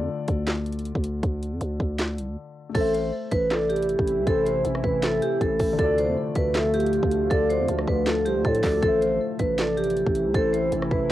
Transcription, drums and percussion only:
0.28 kick, closed hi-hat
0.47 snare, clap, closed hi-hat
0.66 closed hi-hat
0.72 closed hi-hat
0.79 closed hi-hat
0.85 closed hi-hat
0.95 kick
1.04 closed hi-hat
1.23 kick, closed hi-hat
1.43 closed hi-hat
1.61 closed hi-hat
1.80 kick
1.99 snare, clap, closed hi-hat
2.18 closed hi-hat
2.75 kick, closed hi-hat, crash
2.95 closed hi-hat
3.32 kick, closed hi-hat
3.51 snare, clap, closed hi-hat
3.70 closed hi-hat
3.76 closed hi-hat
3.83 closed hi-hat
3.89 closed hi-hat
3.99 kick
4.08 closed hi-hat
4.27 kick, closed hi-hat
4.46 closed hi-hat
4.65 closed hi-hat
4.75 cross-stick
4.84 kick
5.03 snare, clap, closed hi-hat
5.22 closed hi-hat
5.41 kick, closed hi-hat
5.59 kick, open hi-hat
5.79 kick, closed hi-hat
5.98 closed hi-hat
6.35 kick, closed hi-hat
6.54 snare, clap, closed hi-hat
6.74 closed hi-hat
6.80 closed hi-hat
6.86 closed hi-hat
6.93 closed hi-hat
7.03 kick
7.11 closed hi-hat
7.31 kick, closed hi-hat
7.50 closed hi-hat
7.68 closed hi-hat
7.79 cross-stick
7.88 kick
8.06 snare, clap, closed hi-hat
8.26 closed hi-hat
8.45 kick, closed hi-hat
8.55 closed hi-hat
8.63 kick, snare, clap, open hi-hat
8.83 kick, closed hi-hat
9.02 closed hi-hat
9.39 kick, closed hi-hat
9.58 snare, clap, closed hi-hat
9.78 closed hi-hat
9.84 closed hi-hat
9.90 closed hi-hat
9.97 closed hi-hat
10.07 kick
10.15 closed hi-hat
10.34 kick, closed hi-hat
10.54 closed hi-hat
10.72 closed hi-hat
10.82 cross-stick
10.91 kick

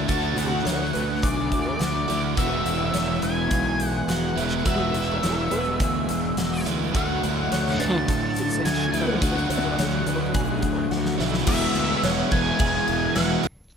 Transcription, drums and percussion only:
0.09 kick, closed hi-hat
0.38 closed hi-hat
0.67 snare, closed hi-hat
0.95 closed hi-hat
1.23 kick, closed hi-hat
1.52 kick, closed hi-hat
1.81 snare, closed hi-hat
2.10 snare, closed hi-hat
2.37 kick, closed hi-hat
2.66 closed hi-hat
2.94 snare, closed hi-hat
3.22 closed hi-hat
3.51 kick, closed hi-hat
3.80 closed hi-hat
4.09 snare, closed hi-hat
4.38 snare, closed hi-hat
4.66 kick, closed hi-hat
4.94 closed hi-hat
5.23 snare, closed hi-hat
5.51 closed hi-hat
5.80 kick, closed hi-hat
6.09 snare, closed hi-hat
6.37 snare, closed hi-hat
6.66 snare, closed hi-hat
6.95 kick, closed hi-hat
7.24 closed hi-hat
7.52 snare, closed hi-hat
7.80 closed hi-hat
8.08 kick, closed hi-hat
8.36 snare, closed hi-hat
8.65 snare, closed hi-hat
8.94 snare, closed hi-hat
9.22 kick, closed hi-hat
9.50 closed hi-hat
9.79 snare, closed hi-hat
10.07 closed hi-hat
10.34 kick, closed hi-hat
10.62 kick, closed hi-hat
10.92 snare
11.05 snare
11.20 snare
11.34 snare
11.47 kick, crash
11.75 crash
12.03 snare, crash
12.32 kick, crash
12.60 kick, crash
12.88 crash
13.16 snare, crash
13.44 crash

